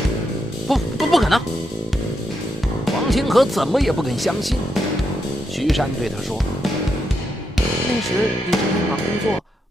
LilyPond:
<<
  \new Staff \with { instrumentName = "Tuba" } { \clef bass \time 4/4 \key a \mixolydian \tempo 4 = 127 a,,8 a,,8 a,,8 a,,8 a,,8 r8 e,8 a,,8 | a,,8 a,,8 a,,8 a,,8 a,,4 a,,8 a,,8 | fis,,8 fis,,8 fis,,8 fis,,8 fis,,8 fis,,8 cis,8 fis,,8 | fis,,8 fis,,8 fis,,8 fis,,8 fis,,4 r4 |
e,,4 b,,4 e,,8 e,8 e,,8 g,,8 | }
  \new DrumStaff \with { instrumentName = "Drums" } \drummode { \time 4/4 <hho bd>8 hho8 hho8 <hho bd>8 <hho ss>8 <hho bd>8 hho8 hho8 | <hho bd>8 hho16 sn16 hho8 <hho bd>8 <hho sn>8 <hho bd>8 hho8 hho8 | <hho bd>8 hho16 sn16 hho8 <hho bd>8 <hho sn>8 <hho bd>8 hho8 hho8 | <hho bd>8 hho8 hho8 <hho bd>8 <hho sn>8 <hho bd>8 <cymc bd>4 |
<cymc bd>4 cymc4 <cymc sn>4 cymc4 | }
>>